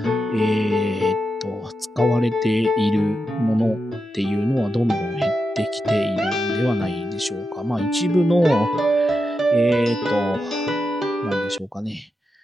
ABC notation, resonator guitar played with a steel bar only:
X:1
M:12/8
L:1/8
Q:3/8=62
K:A
V:1 name="Resonator guitar played with a steel bar"
z12 | z3 =g e e e g4- g | z2 B d e d B B z B =G B |]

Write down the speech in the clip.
えー、っと、使われているものっていうのはどんどん減ってきているんではないでしょうか。まあ、一部の、えー、と、なんでしょうかね。